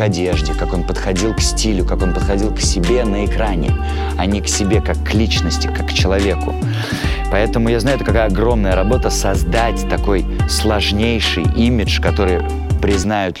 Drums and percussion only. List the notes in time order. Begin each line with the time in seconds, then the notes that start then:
0.12 closed hi-hat
0.19 closed hi-hat
0.26 closed hi-hat
0.33 kick, closed hi-hat, crash
0.54 closed hi-hat
0.75 closed hi-hat
0.96 cross-stick, closed hi-hat
1.16 clap, closed hi-hat
1.38 kick, closed hi-hat
1.59 closed hi-hat
1.79 closed hi-hat
2.00 closed hi-hat
2.21 kick, closed hi-hat
2.32 cross-stick
2.43 closed hi-hat
2.63 kick, closed hi-hat
2.84 clap, closed hi-hat
3.05 closed hi-hat
3.26 closed hi-hat
3.47 closed hi-hat
3.68 kick, closed hi-hat
3.89 closed hi-hat
4.10 closed hi-hat
4.31 cross-stick, closed hi-hat
4.52 clap, closed hi-hat
4.73 kick, closed hi-hat
4.94 closed hi-hat
5.15 closed hi-hat
5.36 closed hi-hat
5.57 closed hi-hat
5.68 cross-stick
5.78 closed hi-hat
5.99 kick, closed hi-hat
6.20 clap, closed hi-hat
6.30 closed hi-hat
6.41 closed hi-hat
6.62 closed hi-hat
6.83 cross-stick, closed hi-hat
6.90 closed hi-hat
6.97 closed hi-hat
7.04 kick, closed hi-hat
7.25 closed hi-hat
7.46 closed hi-hat
7.67 cross-stick, closed hi-hat
7.87 clap, closed hi-hat
8.09 kick, closed hi-hat
8.30 closed hi-hat
8.51 closed hi-hat
8.72 closed hi-hat
8.92 kick, closed hi-hat
9.04 cross-stick
9.14 closed hi-hat
9.35 kick, closed hi-hat
9.55 clap, closed hi-hat
9.77 closed hi-hat
9.98 closed hi-hat
10.19 closed hi-hat
10.39 kick, closed hi-hat
10.60 closed hi-hat
10.82 closed hi-hat
11.02 cross-stick, closed hi-hat
11.23 clap, closed hi-hat
11.44 kick, closed hi-hat
11.65 closed hi-hat
11.86 closed hi-hat
12.07 closed hi-hat
12.28 closed hi-hat
12.40 cross-stick
12.50 closed hi-hat
12.70 kick, closed hi-hat
12.91 clap, closed hi-hat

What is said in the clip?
одежде, как он подходил к стилю, как он подходил к себе на экране, а не к себе как к личности, как к человеку. Поэтому я знаю, это какая огромная работа создать такой сложнейший имидж, который признают